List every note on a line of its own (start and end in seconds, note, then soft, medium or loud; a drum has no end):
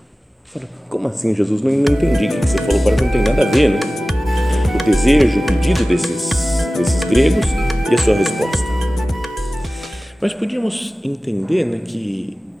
1.87 2.17 A1 loud
1.87 2.97 C3 medium
1.87 2.97 A3 medium
1.87 2.26 C4 medium
1.87 2.26 E4 medium
1.87 1.95 A4 loud
1.87 2.26 A4 medium
1.87 10.72 B4 medium
1.87 2.27 B4 loud
1.87 2.33 E5 medium
1.87 finger snap medium
1.87 kick loud
1.87 cross-stick medium
1.87 low conga medium
1.87 shaker medium
2.14 2.23 B4 medium
2.14 low bongo medium
2.14 shaker medium
2.30 2.67 C4 medium
2.30 2.67 E4 medium
2.30 2.67 A4 medium
2.30 2.67 B4 medium
2.30 2.45 D5 medium
2.30 low bongo medium
2.30 shaker medium
2.42 2.86 E5 medium
2.42 kick medium
2.42 high bongo medium
2.42 low conga medium
2.42 shaker medium
2.58 2.65 A4 medium
2.58 finger snap medium
2.58 cross-stick medium
2.70 2.99 B1 loud
2.70 2.96 C4 medium
2.70 2.96 E4 medium
2.70 2.96 A4 medium
2.70 2.79 B4 medium
2.70 2.96 B4 medium
2.70 open hi-hat medium
2.70 shaker medium
2.86 2.98 E5 medium
2.86 shaker medium
2.98 3.37 E1 loud
2.98 4.08 E3 medium
2.98 3.37 E4 medium
2.98 4.08 E4 medium
2.98 3.38 G4 medium
2.98 4.08 G4 medium
2.98 3.38 B4 loud
2.98 4.12 G5 loud
2.98 finger snap medium
2.98 kick loud
2.98 cross-stick medium
2.98 low conga medium
2.98 shaker medium
3.13 3.20 G4 medium
3.26 finger snap medium
3.26 cross-stick medium
3.26 low bongo medium
3.26 shaker medium
3.41 3.78 E4 medium
3.41 3.78 G4 medium
3.41 3.54 A4 medium
3.41 3.79 B4 medium
3.41 shaker medium
3.53 3.69 B4 medium
3.53 finger snap medium
3.53 kick medium
3.53 cross-stick loud
3.53 clap loud
3.53 high bongo medium
3.53 shaker loud
3.81 4.07 E4 medium
3.81 4.07 F#4 medium
3.81 4.07 G4 medium
3.81 4.07 B4 medium
3.81 finger snap medium
3.81 cross-stick loud
3.81 open hi-hat medium
3.81 high bongo medium
3.81 shaker medium
3.97 shaker medium
4.09 4.77 B1 loud
4.09 4.92 A3 medium
4.09 4.49 D4 medium
4.09 4.92 D4 medium
4.09 4.49 F#4 medium
4.09 4.18 A4 loud
4.09 4.49 A4 medium
4.09 4.49 B4 loud
4.09 4.25 A5 loud
4.09 finger snap medium
4.09 kick loud
4.09 cross-stick medium
4.09 low conga medium
4.09 shaker medium
4.26 4.63 A5 loud
4.37 4.46 B4 medium
4.37 low bongo medium
4.37 shaker medium
4.52 4.89 D4 medium
4.52 4.90 F#4 medium
4.52 4.90 A4 medium
4.52 4.90 B4 medium
4.52 low bongo medium
4.52 shaker medium
4.65 4.95 F#5 loud
4.65 kick medium
4.65 high bongo medium
4.65 low conga medium
4.65 shaker medium
4.80 4.87 A4 medium
4.80 finger snap medium
4.80 cross-stick medium
4.92 5.23 E1 medium
4.92 6.30 E3 medium
4.92 5.18 E4 medium
4.92 6.30 E4 medium
4.92 5.18 F#4 medium
4.92 5.18 G4 medium
4.92 6.30 G4 medium
4.92 5.01 B4 medium
4.92 5.18 B4 medium
4.92 6.04 G5 loud
4.92 open hi-hat medium
4.92 shaker medium
5.08 shaker medium
5.20 5.60 E4 medium
5.20 5.60 G4 medium
5.20 5.60 B4 loud
5.20 finger snap medium
5.20 kick loud
5.20 cross-stick medium
5.20 low conga medium
5.20 shaker medium
5.48 5.79 B1 medium
5.48 5.57 B4 medium
5.48 finger snap medium
5.48 cross-stick medium
5.48 low bongo medium
5.48 shaker medium
5.63 6.00 E4 medium
5.63 6.01 G4 medium
5.63 6.01 B4 medium
5.63 shaker medium
5.76 finger snap medium
5.76 kick loud
5.76 cross-stick loud
5.76 clap loud
5.76 high bongo medium
5.76 shaker loud
5.91 5.98 G4 medium
6.03 6.29 E4 medium
6.03 6.29 F#4 medium
6.03 6.29 G4 medium
6.03 6.12 B4 medium
6.03 6.30 B4 medium
6.03 finger snap medium
6.03 cross-stick medium
6.03 open hi-hat medium
6.03 high bongo medium
6.03 shaker soft
6.19 shaker medium
6.31 6.62 A1 loud
6.31 7.41 C3 medium
6.31 7.41 A3 medium
6.31 6.71 C4 loud
6.31 6.71 E4 medium
6.31 6.40 A4 loud
6.31 6.71 A4 medium
6.31 6.71 B4 loud
6.31 6.78 E5 loud
6.31 finger snap medium
6.31 kick loud
6.31 cross-stick medium
6.31 low conga medium
6.31 shaker medium
6.59 6.68 B4 medium
6.59 low bongo medium
6.59 shaker medium
6.74 7.12 C4 medium
6.74 7.12 E4 medium
6.74 7.12 A4 medium
6.74 7.12 B4 medium
6.74 6.90 D5 medium
6.74 low bongo medium
6.74 shaker medium
6.87 7.31 E5 medium
6.87 kick medium
6.87 high bongo medium
6.87 low conga medium
6.87 shaker medium
7.02 7.09 A4 medium
7.02 finger snap medium
7.02 cross-stick medium
7.15 7.34 B1 loud
7.15 7.40 C4 medium
7.15 7.41 E4 medium
7.15 7.41 A4 medium
7.15 7.23 B4 medium
7.15 7.41 B4 medium
7.15 open hi-hat medium
7.15 shaker medium
7.30 7.46 E5 medium
7.30 shaker medium
7.42 7.82 E1 loud
7.42 8.53 E3 medium
7.42 7.82 E4 medium
7.42 8.53 E4 medium
7.42 7.82 G4 medium
7.42 8.53 G4 medium
7.42 7.82 B4 loud
7.42 7.89 G5 loud
7.42 finger snap medium
7.42 kick loud
7.42 cross-stick medium
7.42 low conga medium
7.42 shaker medium
7.58 7.65 G4 medium
7.70 finger snap medium
7.70 cross-stick medium
7.70 low bongo medium
7.70 shaker medium
7.85 8.06 E4 medium
7.85 8.06 F#4 medium
7.85 8.06 G4 medium
7.85 7.92 A4 medium
7.85 8.06 B4 medium
7.85 7.99 A5 medium
7.85 shaker medium
7.98 8.14 B4 medium
7.98 8.44 G5 loud
7.98 finger snap medium
7.98 kick medium
7.98 cross-stick loud
7.98 clap loud
7.98 high bongo medium
7.98 shaker medium
8.13 8.33 E4 medium
8.13 8.34 F#4 medium
8.13 8.34 G4 medium
8.13 8.34 B4 medium
8.26 finger snap medium
8.26 cross-stick loud
8.26 open hi-hat medium
8.26 high bongo medium
8.26 shaker medium
8.41 8.97 B5 loud
8.41 shaker medium
8.53 9.21 B1 loud
8.53 9.36 A3 medium
8.53 8.93 D4 loud
8.53 9.36 D4 medium
8.53 8.93 F#4 medium
8.53 8.62 A4 loud
8.53 8.93 A4 medium
8.53 8.93 B4 loud
8.53 finger snap medium
8.53 kick loud
8.53 cross-stick medium
8.53 low conga medium
8.53 shaker medium
8.81 8.90 B4 medium
8.81 low bongo medium
8.81 shaker medium
8.96 9.34 D4 medium
8.96 9.34 F#4 medium
8.96 9.34 A4 medium
8.96 9.34 B4 medium
8.96 9.03 A5 loud
8.96 low bongo medium
8.96 shaker medium
9.09 9.55 B5 loud
9.09 kick medium
9.09 high bongo medium
9.09 low conga medium
9.09 shaker medium
9.24 9.31 A4 medium
9.24 finger snap medium
9.24 cross-stick medium
9.37 9.67 E1 loud
9.37 10.75 E3 medium
9.37 9.63 E4 medium
9.37 10.75 E4 medium
9.37 9.63 F#4 medium
9.37 9.63 G4 medium
9.37 10.75 G4 medium
9.37 9.45 B4 medium
9.37 9.63 B4 medium
9.37 open hi-hat medium
9.37 shaker medium
9.52 9.68 A5 loud
9.52 shaker medium
9.64 10.04 E4 medium
9.64 10.04 G4 medium
9.64 10.04 B4 loud
9.64 10.49 G5 medium
9.64 kick loud
9.64 snare medium
9.64 high bongo medium
9.64 low conga medium
9.64 shaker medium
9.83 snare medium
9.92 10.23 B1 medium
9.92 10.01 B4 medium
9.92 low bongo medium
9.92 shaker medium
10.02 snare medium
10.08 10.45 E4 medium
10.08 10.45 G4 medium
10.08 10.45 B4 medium
10.08 shaker medium
10.20 kick loud
10.20 snare medium
10.20 high bongo medium
10.20 shaker medium
10.36 10.42 G4 medium
10.36 floor tom loud
10.48 10.74 E4 medium
10.48 10.74 F#4 medium
10.48 10.74 G4 medium
10.48 10.57 B4 medium
10.48 10.74 B4 medium
10.48 open hi-hat medium
10.48 high bongo medium
10.48 shaker medium
10.57 floor tom loud
10.63 shaker medium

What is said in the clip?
Fala, como assim, Jesus? Não, não entendi o que você falou, parece que não tem nada a ver, né? O desejo, o pedido desses, desses gregos e a sua resposta. Mas podíamos entender né, que